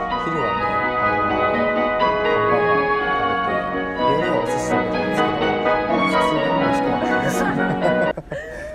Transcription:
Already playing: harp F#2 C#4 F#4 A#4, bassoon A#3, violin section F#4
0.11 double bass section B1, cello section B2, harp B2, violin section B4 B5, oboe B4, flute section D#6
0.28 harp D#4
0.35 viola section B3 D#4, violin section A#4 A#5
0.44 harp F#4
0.59 double bass section F#1, cello section F#2, violin section G#4 G#5, clarinet B4, harp D#5
0.75 harp F#4
0.82 viola section B3 D#4, violin section F#4 F#5
0.91 harp D#4
1.06 double bass section G#1, cello section G#2, harp G#2, bassoon G#3, violin section G#4 G#5
1.22 harp D#4
1.29 viola section B3 D#4, violin section F#4 F#5
1.38 harp G#4
1.53 double bass section D#2, cello section D#2, violin section D#4 D#5
1.70 harp G#4
1.76 viola section B3 D#4, violin section F#4 F#5
1.86 harp D#4
2.00 double bass section E1, cello section E2, harp E2, clarinet G#4, violin section B4 B5, oboe B4, flute section C#6
2.17 harp C#4
2.23 viola section G#3 C#4, violin section A#4 A#5
2.33 harp G#4
2.48 double bass section E1, cello section E2, harp E2, violin section G#4 G#5, oboe C#5
2.65 harp C#4
2.74 viola section G#3 C#4
2.82 harp G#4 C#5
2.98 double bass section F#1, cello section F#2, harp F#2, bassoon A#3, violin section F#4 F#5, clarinet A#4
3.16 harp C#4
3.24 viola section A#3 C#4
3.32 harp A#4
3.48 double bass section C#2, cello section C#2, violin section D#4 D#5, celesta F#4, harp C#5, oboe D#5
3.65 harp A#4
3.73 viola section A#3 C#4, violin section F#4 F#5, celesta A#4, oboe C#5
3.82 harp C#4
3.97 double bass section B1, harp B2, cello section B2, french horn section B3 D#4, viola section B3 D#4, violin section B4 B5, celesta D#5
4.14 harp F#3
4.21 bassoon F#3, viola section B3 D#4, clarinet D#4, violin section A#4 A#5, oboe B4, celesta C#5, flute section D#6
4.29 harp F#4
4.45 double bass section B1, cello section B2, viola section B3 D#4, violin section G#4 G#5, celesta B4, harp D#5
4.62 harp B4
4.69 bassoon F#3, viola section B3 D#4, clarinet D#4, violin section F#4 F#5, celesta A#4, oboe B4, flute section D#6
4.78 harp D#5
4.93 double bass section G#1, cello section G#2, harp G#2, viola section B3 D#4, violin section G#4 G#5, celesta B4
5.09 harp D#3
5.17 bassoon G#3, viola section B3 D#4, clarinet D#4, violin section F#4 F#5, celesta A#4, oboe B4, flute section D#6
5.25 harp G#4
5.41 double bass section G#1, cello section G#2, viola section B3 D#4, violin section F#4 F#5, celesta A#4, harp D#5
5.57 harp B4
5.64 bassoon G#3, viola section B3 D#4, clarinet D#4, violin section G#4 G#5, celesta B4, oboe B4, flute section D#6
5.73 harp D#5
5.88 double bass section F#1, harp F#2, cello section F#2, french horn section A#3 D#4, viola section A#3 D#4, violin section C#5 C#6, celesta E5
6.05 harp A#3
6.12 bassoon F#3, clarinet D#4, oboe A#4, violin section B4 B5, celesta D#5, flute section D#6
6.20 harp D#4
6.35 double bass section E1, harp E2, cello section E2, french horn section B3 C#4, viola section B3 C#4, violin section A#4 A#5, celesta C#5
6.52 harp B3
6.60 bassoon E3, clarinet C#4, violin section G#4 G#5, oboe B4, celesta B4, flute section E6
6.68 harp E4 C#5
6.83 double bass section F#1, harp F#2, cello section F#2, viola section B3 D#4, french horn section D#4, violin section F#4 F#5, celesta B4
7.09 bassoon D#3, clarinet F#4, oboe B4, flute section F#6
7.16 harp D#4 F#4
7.32 harp F#2, bassoon A#2, french horn section A#3 C#4, viola section A#3 C#4, violin section D#4 D#5, celesta F#4
7.49 harp A#3
7.57 bassoon C#3, violin section F#4 F#5, clarinet F#4, celesta A#4, oboe A#4, flute section F#6
7.65 harp C#4 F#4
7.81 double bass section B1, harp B2, cello section B2, bassoon D#3, french horn section B3 D#4, clarinet F#4, violin section B4 B5, oboe B4, celesta D#5, flute section F#6
7.97 harp F#3
8.04 viola section B3 D#4, violin section A#4 A#5, celesta C#5

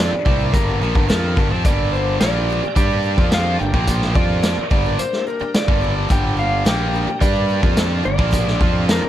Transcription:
Already playing: steel-string acoustic guitar G2, distorted electric guitar F3 C4 F4
0.00 steel-string acoustic guitar D3 G3 A#3 D4 G4, electric slide guitar D5
0.12 muted distorted electric guitar stroke, muted fingered electric bass stroke
0.25 fingered electric bass C2, distorted electric guitar C3 G3 C4, steel-string acoustic guitar G3 A#3 D4 G4, kick
0.40 steel-string acoustic guitar G3 A#3 D4 G4
0.53 fingered electric bass G1, distorted electric guitar G2 D3 G3, electric slide guitar A#4, kick, closed hi-hat
0.68 steel-string acoustic guitar G3 A#3 D4 G4
0.81 fingered electric bass A#1, distorted electric guitar A#2 F3, steel-string acoustic guitar G3 A#3 D4
0.85 steel-string acoustic guitar G4
0.94 fingered electric bass G1, distorted electric guitar G2 D3, steel-string acoustic guitar A#3 D4 G4, kick
0.98 steel-string acoustic guitar G3
1.07 fingered electric bass F2, steel-string acoustic guitar G2 D3 G3 A#3 D4 G4, distorted electric guitar F3 C4 F4, electric slide guitar A#4, snare, closed hi-hat
1.35 fingered electric bass G1, distorted electric guitar G2 D3, steel-string acoustic guitar G3 A#3 D4, kick
1.41 steel-string acoustic guitar G4
1.50 fingered electric bass F2, distorted electric guitar F3 C4
1.64 fingered electric bass G1, distorted electric guitar G2 D3 G3, steel-string acoustic guitar G2 D3 G3 A#3 D4, tonewheel organ D4 G4 A#4 D5, electric slide guitar D5, kick, closed hi-hat
1.68 steel-string acoustic guitar G4
1.93 steel-string acoustic guitar G3 A#3 D4 G4, electric slide guitar C5
2.20 fingered electric bass A#1, steel-string acoustic guitar G2 D3 G3 A#3 D4 G4, distorted electric guitar A#2 F3 A#3, electric slide guitar D5, snare, closed hi-hat
2.50 steel-string acoustic guitar G3 A#3 D4 G4
2.62 steel-string acoustic guitar G3 A#3 D4 G4, muted distorted electric guitar stroke, muted fingered electric bass stroke
2.75 fingered electric bass G2, distorted electric guitar G3 D4 G4, electric slide guitar D5, kick, closed hi-hat
2.90 steel-string acoustic guitar G3 A#3 D4 G4
3.03 steel-string acoustic guitar G3 A#3 D4 G4
3.17 fingered electric bass F2, distorted electric guitar F3 C4 F4, steel-string acoustic guitar D4 G4, kick
3.21 steel-string acoustic guitar G3 A#3
3.32 steel-string acoustic guitar G2 D3 G3 A#3 D4 G4, electric slide guitar F5, snare, closed hi-hat
3.59 fingered electric bass G1, distorted electric guitar G2 D3, steel-string acoustic guitar G3 A#3 D4 G4, electric slide guitar G5
3.74 fingered electric bass A#1, distorted electric guitar A#2 F3 A#3, kick
3.87 steel-string acoustic guitar G2 D3 G3 A#3 D4 G4, tonewheel organ D4 G4 A#4, kick, closed hi-hat
4.02 snare
4.14 fingered electric bass F2, distorted electric guitar F3 C4 F4, steel-string acoustic guitar G3 A#3 D4 G4, electric slide guitar D5, kick
4.42 steel-string acoustic guitar G2 D3 G3 A#3 D4 G4, snare, closed hi-hat
4.57 muted distorted electric guitar stroke, muted fingered electric bass stroke
4.70 fingered electric bass G1, distorted electric guitar G2 D3 G3, steel-string acoustic guitar G3 A#3 D4 G4, electric slide guitar D5, kick
4.84 steel-string acoustic guitar A#3 D4 G4
4.88 steel-string acoustic guitar G3
4.99 electric slide guitar C5, closed hi-hat
5.13 steel-string acoustic guitar G3 A#3 D4 G4, snare
5.27 steel-string acoustic guitar G3 A#3 D4 G4, electric slide guitar A#4
5.40 steel-string acoustic guitar G3 A#3 D4 G4, muted fingered electric bass stroke, muted distorted electric guitar stroke
5.54 steel-string acoustic guitar G2 D3 G3 A#3 D4 G4, electric slide guitar D5, snare, closed hi-hat
5.68 fingered electric bass G1, distorted electric guitar G2 D3 G3, kick
5.81 steel-string acoustic guitar G3 A#3 D4 G4
6.09 fingered electric bass G1, steel-string acoustic guitar G2 D3 G3 A#3 D4 G4, distorted electric guitar G2 D3 G3, tonewheel organ D4 G4 A#4, electric slide guitar G5, kick, closed hi-hat
6.37 steel-string acoustic guitar G3 A#3 D4 G4, electric slide guitar F5
6.65 fingered electric bass A#1, steel-string acoustic guitar G2 D3 G3 A#3 D4 G4, distorted electric guitar A#2 F3 A#3, electric slide guitar G5, snare, closed hi-hat
6.93 steel-string acoustic guitar G3 A#3 D4 G4
7.07 steel-string acoustic guitar G3 A#3 D4 G4, muted distorted electric guitar stroke, muted fingered electric bass stroke
7.20 fingered electric bass G2, distorted electric guitar G3 D4 G4, electric slide guitar D5, kick, closed hi-hat
7.34 steel-string acoustic guitar G3 A#3 D4 G4
7.49 steel-string acoustic guitar G3 A#3 D4 G4
7.63 fingered electric bass F2, distorted electric guitar F3 C4 F4, steel-string acoustic guitar G3 A#3 D4 G4, kick
7.76 steel-string acoustic guitar G2 D3 G3 A#3 D4 G4, snare, closed hi-hat
8.04 fingered electric bass G1, distorted electric guitar G2 D3, steel-string acoustic guitar G3 A#3 D4 G4, electric slide guitar D5
8.18 fingered electric bass A#1, distorted electric guitar A#2 F3 A#3, kick
8.31 steel-string acoustic guitar G2 D3 G3 A#3 D4 G4, tonewheel organ B3 D#4 G#4, kick, closed hi-hat
8.47 tonewheel organ A#3 D4 G4, snare
8.60 fingered electric bass F2, distorted electric guitar F3 C4 F4, steel-string acoustic guitar G3 A#3 G4, kick
8.89 steel-string acoustic guitar G2 D3 G3 A#3 D4 G4, electric slide guitar A#4, snare, closed hi-hat
9.02 muted distorted electric guitar stroke, muted fingered electric bass stroke

